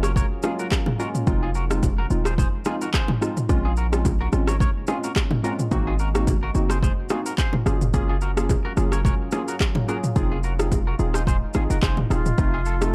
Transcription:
Already playing: 808-style bass F#1, ambient pad F#3 C#4 F4 G#4 A#4
0.03 clean electric guitar A#4 C#5, cross-stick, high bongo, shaker
0.16 clean electric guitar A#4 C#5, kick, low conga, shaker
0.43 synth keys G#3 A#3 C#4 F4, clean electric guitar F4 G#4, cross-stick, low bongo, shaker
0.59 clean electric guitar F#4 A#4, shaker
0.71 kick, cross-stick, clap, high bongo, shaker
0.86 mid tom, high bongo, low bongo
0.99 synth keys G#3 A#3 C#4 F4, clean electric guitar F#4 A#4, shaker
1.15 mid tom, shaker
1.27 808-style bass F1, ambient pad F3 G#3 D#4, synth keys G#3 C4 D#4 F4, kick, low conga, shaker
1.43 clean electric guitar F4 G#4
1.55 clean electric guitar F#4 A#4, shaker
1.70 synth keys G#3 C4 D#4 F4, cross-stick, shaker
1.83 kick, high bongo, low conga, shaker
1.98 clean electric guitar F#4 A#4
2.10 808-style bass D#1, synth keys G#3 C4 D#4 F4, shaker
2.25 clean electric guitar G#4 C5, cross-stick, high bongo, shaker
2.38 clean electric guitar G#4 C5, kick, low conga, shaker
2.65 synth keys G#3 C4 D#4 F4, clean electric guitar F4 G#4, cross-stick, low bongo, shaker
2.81 clean electric guitar F#4 A#4, shaker
2.94 clean electric guitar G#4 C5, kick, cross-stick, clap, high bongo, shaker
3.08 mid tom, high bongo, low bongo
3.21 synth keys G#3 C4 D#4 F4, cross-stick, shaker
3.37 mid tom, shaker
3.49 808-style bass A#1, synth keys G#3 C4 C#4 F4, ambient pad A#3 C#4, kick, low conga, shaker
3.65 clean electric guitar F4 G#4
3.77 clean electric guitar F#4 A#4, shaker
3.92 synth keys G#3 C4 C#4 F4, cross-stick, shaker
4.05 kick, high bongo, low conga, shaker
4.21 clean electric guitar F#4 A#4
4.32 808-style bass G#1, synth keys G#3 C4 C#4 F4, cross-stick, shaker
4.47 clean electric guitar A#4 C#5, cross-stick, high bongo, shaker
4.60 clean electric guitar A#4 C#5, kick, low conga, shaker
4.87 synth keys G#3 C4 C#4 F4, clean electric guitar F4 G#4, cross-stick, low bongo, shaker
5.04 clean electric guitar F#4 A#4, shaker
5.16 kick, cross-stick, clap, high bongo, shaker
5.31 mid tom, high bongo, low bongo
5.43 synth keys G#3 C4 C#4 F4, clean electric guitar F#4 A#4, shaker
5.59 mid tom, shaker
5.71 808-style bass G#1, synth keys A#3 C4 D#4 F#4, ambient pad C4 F#4, kick, low conga, shaker
5.87 clean electric guitar F4 G#4
5.99 clean electric guitar F#4 A#4, shaker
6.14 synth keys A#3 C4 D#4 F#4, cross-stick, shaker
6.27 kick, high bongo, low conga, shaker
6.43 clean electric guitar F#4 A#4
6.55 808-style bass F#1, synth keys A#3 C4 D#4 F#4, shaker
6.70 clean electric guitar G#4 C5, cross-stick, high bongo, shaker
6.83 clean electric guitar G#4 C5, kick, low conga, shaker
7.09 synth keys A#3 C4 D#4 F#4, clean electric guitar F4 G#4, cross-stick, low bongo, shaker
7.26 clean electric guitar F#4 A#4, shaker
7.38 clean electric guitar G#4 C5, kick, clap, high bongo, shaker
7.53 mid tom, high bongo, low bongo
7.66 808-style bass F#1, ambient pad F#3 C#4 F4 G#4 A#4, synth keys A#3 C#4 F4 G#4, cross-stick, shaker
7.81 mid tom, shaker
7.94 synth keys A#3 C#4 F4 G#4, kick, low conga, shaker
8.09 clean electric guitar F4 G#4
8.21 clean electric guitar F#4 A#4, shaker
8.37 synth keys A#3 C#4 F4 G#4, cross-stick, shaker
8.49 kick, high bongo, low conga, shaker
8.65 clean electric guitar F#4 A#4
8.77 808-style bass F#1, synth keys A#3 C#4 F4 G#4, cross-stick, shaker
8.92 clean electric guitar A#4 C#5, cross-stick, high bongo, shaker
9.05 clean electric guitar A#4 C#5, kick, low conga, shaker
9.31 synth keys A#3 C#4 F4 G#4, clean electric guitar F4 G#4, cross-stick, low bongo, shaker
9.48 clean electric guitar F#4 A#4, shaker
9.60 kick, cross-stick, clap, high bongo, shaker
9.75 mid tom, high bongo, low bongo
9.88 synth keys A#3 C#4 F4 G#4, clean electric guitar F#4 A#4, shaker
10.04 mid tom, shaker
10.16 808-style bass F1, ambient pad G#3 D#4, synth keys C4 D#4 F4 G#4, kick, low conga, shaker
10.32 clean electric guitar F4 G#4
10.43 clean electric guitar F#4 A#4, shaker
10.59 synth keys C4 D#4 F4 G#4, cross-stick, shaker
10.72 kick, high bongo, low conga, shaker
10.87 clean electric guitar F#4 A#4
10.99 808-style bass D#1, synth keys C4 D#4 F4 G#4, shaker
11.14 clean electric guitar G#4 C5, cross-stick, high bongo, shaker
11.27 clean electric guitar G#4 C5, kick, low conga, shaker
11.54 808-style bass G#1, synth keys C4 D#4 F4 G#4, clean electric guitar F4 G#4, cross-stick, low bongo, shaker
11.70 808-style bass F1, clean electric guitar F#4 A#4, shaker
11.83 808-style bass F1, clean electric guitar G#4 C5, kick, cross-stick, clap, high bongo, shaker
11.97 mid tom, high bongo, low bongo
12.10 808-style bass D#1, synth keys C4 D#4 F4 G#4, flute F4, cross-stick, shaker
12.26 mid tom, shaker
12.38 808-style bass F1, ambient pad F3 A3 D#4, synth keys A3 C4 D#4 F4, kick, shaker
12.54 clean electric guitar F4 G#4
12.66 clean electric guitar F4 A4, shaker
12.81 synth keys A3 C4 D#4 F4, flute A4, cross-stick, shaker

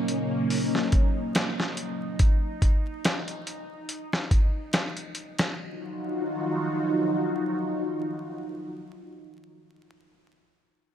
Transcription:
Already playing: string machine F#3 A#3 C#4, synth drone D#4
0.08 closed hi-hat
0.50 open hi-hat
0.75 snare
0.92 kick, closed hi-hat
1.35 snare, closed hi-hat
1.60 snare
1.77 closed hi-hat
2.19 kick, closed hi-hat
2.62 kick, closed hi-hat
3.05 snare, closed hi-hat
3.28 closed hi-hat
3.47 closed hi-hat
3.89 closed hi-hat
4.13 snare
4.31 kick, closed hi-hat
4.73 snare, closed hi-hat
4.97 closed hi-hat
5.15 closed hi-hat
5.38 snare, closed hi-hat
5.58 string machine D#4 F4 F#4

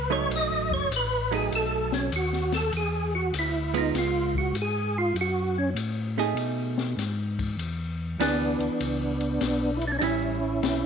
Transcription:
Already playing: tonewheel organ C#2 B4
0.10 hollow-body jazz guitar F#3 A3 D#4, tonewheel organ C#5
0.29 tonewheel organ B1, ride
0.36 tonewheel organ D#5
0.50 tonewheel organ A1
0.71 tonewheel organ F#1 C#5, kick
0.91 tonewheel organ A1, hi-hat pedal, ride
0.96 tonewheel organ B4
1.31 hollow-body jazz guitar F#3 A3 D#4, tonewheel organ G#4, ride
1.52 tonewheel organ B1 A4, ride
1.92 tonewheel organ C#4, snare
2.12 tonewheel organ D#2 F#4, hi-hat pedal, ride
2.33 snare
2.52 tonewheel organ A4, snare, ride
2.72 tonewheel organ E2, ride
2.77 tonewheel organ G#4
3.15 tonewheel organ F#4
3.33 tonewheel organ D2, hi-hat pedal, ride
3.39 tonewheel organ E4
3.74 hollow-body jazz guitar G#3 B3 F4, tonewheel organ D#4, ride
3.93 tonewheel organ C#2, snare, ride
3.98 tonewheel organ F4
4.35 tonewheel organ F#4, kick
4.53 tonewheel organ G#2, hi-hat pedal, ride
4.62 tonewheel organ G#4
4.98 tonewheel organ F4
5.14 tonewheel organ F#2, ride
5.21 tonewheel organ F#4
5.58 tonewheel organ C#4
5.75 tonewheel organ A2, hi-hat pedal, ride
6.18 hollow-body jazz guitar A3 D#4 G#4, snare
6.35 tonewheel organ B2, ride
6.78 snare
6.97 tonewheel organ G#2, snare, hi-hat pedal, ride
7.39 kick, ride
7.57 tonewheel organ E2, ride
8.19 tonewheel organ D2 B3 D4, hollow-body jazz guitar E3 B3 D4 G#4, snare, hi-hat pedal, ride
8.59 tonewheel organ D2, ride
8.80 tonewheel organ C#2, ride
9.21 ride
9.41 tonewheel organ B1, snare, hi-hat pedal, ride
9.77 tonewheel organ E4
9.81 ride
9.88 tonewheel organ D4
9.92 tonewheel organ C#4
9.99 tonewheel organ A1 D4 D#4, hollow-body jazz guitar G3 C#4, ride
10.03 tonewheel organ C#4 E4, hollow-body jazz guitar E4
10.62 tonewheel organ B1, snare, hi-hat pedal, ride

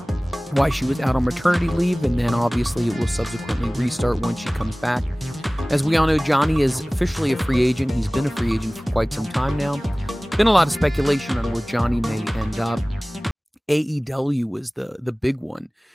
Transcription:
Already playing: ambient pad F3
0.09 acid bass F2, synth stab F3 C4 D#4 G#4, ambient pad D#4 G#4, kick, closed hi-hat
0.22 acid bass F2
0.33 synth stab F3 C4 D#4 G#4, closed hi-hat, open hi-hat, high woodblock
0.46 acid bass F3, closed hi-hat
0.57 acid bass D#2, kick, snare, clap, closed hi-hat
0.70 acid bass G#2, closed hi-hat, high woodblock
0.82 acid bass C3, closed hi-hat, open hi-hat
0.95 acid bass D#3, snare, closed hi-hat
1.06 kick, closed hi-hat
1.19 acid bass F2
1.30 acid bass F3, closed hi-hat, open hi-hat
1.44 acid bass G#3, closed hi-hat
1.55 acid bass F2, kick, snare, clap, closed hi-hat
1.68 acid bass F2, synth stab F3 C4 D#4 G#4, closed hi-hat, high woodblock
1.80 open hi-hat
1.93 acid bass F3, closed hi-hat
2.04 acid bass D#2, synth stab F3 C4 D#4 G#4, kick, closed hi-hat
2.17 acid bass G#2, snare
2.28 acid bass C3, synth stab F3 C4 D#4 G#4, closed hi-hat, open hi-hat, high woodblock
2.41 acid bass D#3, closed hi-hat
2.52 kick, snare, clap, closed hi-hat
2.66 acid bass F2, high woodblock
2.77 acid bass F3, closed hi-hat, open hi-hat
2.90 acid bass G#3, muted trumpet F4, closed hi-hat
3.01 acid bass F2, kick, closed hi-hat
3.15 acid bass F2, closed hi-hat
3.26 snare, clap, closed hi-hat, open hi-hat
3.39 acid bass F3, closed hi-hat
3.50 acid bass D#2, kick, snare, clap, closed hi-hat
3.63 acid bass G#2, synth stab F3 C4 D#4 G#4, snare, high woodblock
3.75 acid bass C3, closed hi-hat, open hi-hat
3.88 acid bass D#3, closed hi-hat
3.99 synth stab F3 C4 D#4 G#4, kick, closed hi-hat
4.12 acid bass F2
4.23 synth stab F3 C4 D#4 G#4, acid bass F3, closed hi-hat, open hi-hat, high woodblock
4.36 acid bass G#3, closed hi-hat
4.47 acid bass F2, kick, snare, clap, closed hi-hat
4.61 acid bass F2, closed hi-hat, high woodblock
4.71 closed hi-hat, open hi-hat
4.85 acid bass F3, snare, closed hi-hat
4.96 acid bass D#2, kick, closed hi-hat
5.10 acid bass G#2
5.21 acid bass C3, closed hi-hat, open hi-hat
5.34 acid bass D#3, closed hi-hat
5.45 kick, snare, clap, closed hi-hat
5.58 acid bass F2, synth stab F3 C4 D#4 G#4, closed hi-hat, high woodblock
5.70 acid bass F3, snare, closed hi-hat, open hi-hat
5.83 acid bass G#3, closed hi-hat
5.93 acid bass F2, synth stab F3 C4 D#4 G#4, kick, closed hi-hat
6.07 acid bass F2, snare
6.18 synth stab F3 C4 D#4 G#4, closed hi-hat, open hi-hat, high woodblock
6.32 acid bass F3, closed hi-hat
6.43 acid bass D#2, kick, snare, clap, closed hi-hat
6.56 acid bass G#2, high woodblock
6.67 acid bass C3, closed hi-hat, open hi-hat
6.80 acid bass D#3, closed hi-hat
6.92 kick, closed hi-hat
7.04 acid bass F2, closed hi-hat
7.16 acid bass G#2, snare, clap, closed hi-hat, open hi-hat
7.29 acid bass F3, synth stab F3 C4 D#4 A#4, closed hi-hat
7.40 acid bass F2, kick, clap, closed hi-hat
7.54 acid bass F2, synth stab F3 C4 D#4 C5, snare, closed hi-hat, high woodblock
7.65 open hi-hat
7.77 acid bass F2, closed hi-hat
7.89 ambient pad F3 A#3 G4, synth stab G3 D4 F4 A#4, kick, closed hi-hat, crash
8.02 acid bass G2
8.13 synth stab G3 D4 F4 A#4, acid bass G3, closed hi-hat, open hi-hat, high woodblock
8.27 acid bass A#3, closed hi-hat
8.37 acid bass G2, kick, snare, clap, closed hi-hat
8.50 acid bass G2, closed hi-hat, high woodblock
8.62 closed hi-hat, open hi-hat
8.76 acid bass G3, snare, closed hi-hat
8.86 acid bass F2, kick, closed hi-hat
9.00 acid bass A#2
9.11 acid bass D3, closed hi-hat, open hi-hat
9.24 acid bass F3, closed hi-hat
9.35 kick, snare, clap, closed hi-hat
9.49 acid bass G2, synth stab G3 D4 F4 A#4, closed hi-hat, high woodblock
9.60 acid bass G3, open hi-hat
9.73 acid bass A#3, closed hi-hat
9.84 acid bass G2, synth stab G3 D4 F4 A#4, kick, closed hi-hat
9.98 acid bass G2, snare
10.09 synth stab G3 D4 F4 A#4, closed hi-hat, open hi-hat, high woodblock
10.22 acid bass G3, closed hi-hat
10.33 acid bass F2, kick, snare, clap, closed hi-hat
10.46 acid bass A#2, high woodblock
10.57 acid bass D3, closed hi-hat, open hi-hat
10.71 acid bass F3, muted trumpet F4, closed hi-hat
10.81 kick, closed hi-hat
10.95 acid bass G2, closed hi-hat
11.06 acid bass G3, snare, clap, closed hi-hat, open hi-hat
11.19 acid bass A#3, closed hi-hat
11.30 acid bass G2, kick, snare, clap, closed hi-hat
11.44 acid bass G2, synth stab G3 D4 F4 A#4, snare, high woodblock
11.55 closed hi-hat, open hi-hat
11.68 acid bass G3, closed hi-hat
11.79 acid bass F2, synth stab G3 D4 F4 A#4, kick, closed hi-hat
11.93 acid bass A#2
12.04 acid bass D3, synth stab G3 D4 F4 A#4, closed hi-hat, open hi-hat, high woodblock
12.17 acid bass F3, closed hi-hat
12.28 kick, snare, clap, closed hi-hat
12.41 acid bass G2, closed hi-hat, high woodblock
12.53 acid bass G3, closed hi-hat, open hi-hat
12.66 acid bass A#3, snare, closed hi-hat
12.77 acid bass G2, kick, closed hi-hat
12.90 acid bass G2
13.01 closed hi-hat, open hi-hat
13.15 acid bass G3, closed hi-hat
13.25 acid bass F2, kick, snare, clap, closed hi-hat

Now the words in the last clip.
while she was out on maternity leave. And then obviously it will subsequently restart once she comes back. As we all know, Johnny is officially a free agent. He's been a free agent for quite some time now. Been a lot of speculation on where Johnny may end up. AEW was the the big one